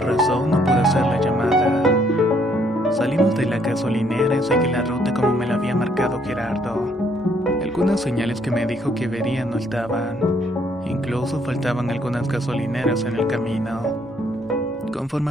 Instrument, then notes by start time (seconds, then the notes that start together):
felt piano
Already playing: F#2 C#3 C#4 A4 E5 F#5
0.09 F#4
0.19 A5
0.31 C#4
0.52 F#2
0.67 F#5
0.73 C#3
0.84 G#5
0.96 C#4
1.19 A4
1.42 F#4
1.52 F#5
1.65 C#4
1.85 A2 B4
2.09 E3
2.18 A4
2.30 C#4
2.53 A3
2.76 E4
2.85 D5
2.98 C#4
3.18 A2 C#5
3.42 E3
3.65 C#4
3.86 A3
4.10 E4
4.19 A4
4.31 C#4
4.51 E2 B4
4.76 B2
4.99 G#3
5.23 F#4 G#4
5.49 G#3
5.74 F#3
5.98 C#2 G#4
6.25 G#2
6.50 G#3
6.75 F#4
6.99 G#3
7.25 F#3
7.46 D2 B4
7.80 C#4 A4
8.17 A2
8.52 C#4 D5
8.88 A2
9.20 C#4 C#5
9.55 A2
9.89 C#4 B4
10.21 F#2 A4
10.56 C#4
10.90 C#3
11.22 C#4
11.55 C#3
11.88 C#4
12.21 C#3
12.53 C#4
12.84 A2 B4
13.17 C#4 A4
13.53 A3
13.84 C#4 C#5
14.18 A3
14.50 C#4 B4
14.83 A3